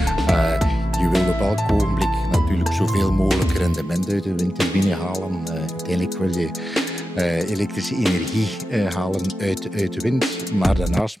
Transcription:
Already playing: D1 D3 F3 A3 F4
0.07 A5, closed hi-hat
0.18 D2, snare
0.29 A1 C3 E3 E4 E5, kick, closed hi-hat
0.61 A1 A5, kick, closed hi-hat
0.93 A5, closed hi-hat
1.15 E5, snare, clap, closed hi-hat
1.47 A2
1.58 A5, closed hi-hat
1.69 A1, kick
1.80 C6, closed hi-hat
2.01 A5, closed hi-hat
2.34 E2 B5, kick, closed hi-hat
2.66 A5, cross-stick, closed hi-hat
2.77 A2
2.88 C6, closed hi-hat
2.93 E2
3.09 A1
3.31 C2, snare, clap, closed hi-hat
3.42 E2, kick, closed hi-hat
3.49 closed hi-hat
3.56 closed hi-hat
3.74 E3 G#3 B3 G#4, closed hi-hat
3.96 closed hi-hat
4.03 closed hi-hat
4.10 closed hi-hat
4.39 closed hi-hat
4.60 snare, clap, closed hi-hat
4.82 closed hi-hat
5.15 closed hi-hat
5.47 closed hi-hat
5.69 closed hi-hat
5.79 closed hi-hat
6.12 closed hi-hat
6.33 closed hi-hat
6.55 closed hi-hat
6.76 snare, clap
6.87 closed hi-hat
6.98 closed hi-hat
7.19 F3 A3 C4 A4, closed hi-hat
7.41 closed hi-hat
7.48 closed hi-hat
7.55 closed hi-hat
7.84 closed hi-hat
8.06 snare, clap, closed hi-hat
8.28 closed hi-hat
8.60 closed hi-hat
8.92 closed hi-hat
9.14 closed hi-hat
9.19 closed hi-hat
9.24 closed hi-hat
9.30 closed hi-hat
9.57 closed hi-hat
9.79 closed hi-hat
10.00 closed hi-hat
10.22 snare, clap
10.32 closed hi-hat
10.40 closed hi-hat
10.47 closed hi-hat
10.65 D1 D4, kick, closed hi-hat
10.86 D2, closed hi-hat
10.94 D2, kick, closed hi-hat

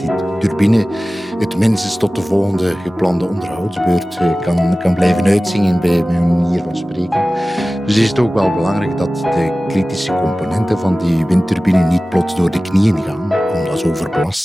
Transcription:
Already playing: C#3 E3 G#3 G#4 B4 E5 F#5 G#5
0.08 F#2 G4 A#4 E5
0.50 A#3
0.90 E4
1.32 A#3
1.73 F#4
2.13 A#3
2.54 F#2
2.96 E4
3.38 F#4
3.76 E4 F#5
4.17 A4 F#5
4.58 E5
4.63 E4
4.98 C5 D#5 F#5
5.04 G#2
5.46 F#3
5.88 C4
6.31 F#3
6.73 D#3
7.12 F#3 B4 E5 G#5
7.57 C#2
8.00 C#3
8.41 E3 E5 A5
8.85 C#3
9.24 G#3 B4 E5 G#5
9.67 C#3
10.08 F#2 A#4 C#5 F#5
10.51 A#3
10.91 E4
11.31 A#3
11.73 F#4 E5
12.12 A#3 G5
12.53 F#2
12.93 E4
13.31 F#4 A4 B4 E5
13.74 E4
14.13 F#4 A4 B4 F#5

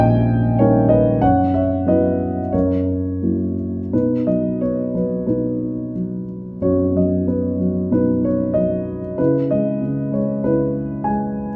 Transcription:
Already playing: A#1 D#2 G3 C#4 D#4 A#4 D#5 E5 G5 G#5
0.59 G3 C#4 D#4 A#4 C#5
0.89 B4 D#5
1.22 F#2 C#5 F#5
1.54 C#5 E5
1.86 F#3 B3 E4 B4 D#5
2.52 F#2 A#4 C#5
3.22 F#3 A#3 E4
3.93 B2 D#4 B4
4.27 F#3 D#5
4.61 B3 C#5
4.94 F#3 B4
5.27 B2 D#4 B4
5.95 F#3
6.61 F#2 F#4 C#5
6.95 F#3 D#5
7.26 B3 B4
7.59 F#3
7.91 B2 D#4 B4
8.25 C#5
8.54 F#3 D#5
9.18 C#3 E4 B4
9.51 G#3 D#5
9.82 C#3
10.12 G#3 C#5
10.44 C#3 E4 B4
11.04 G#3 G#5

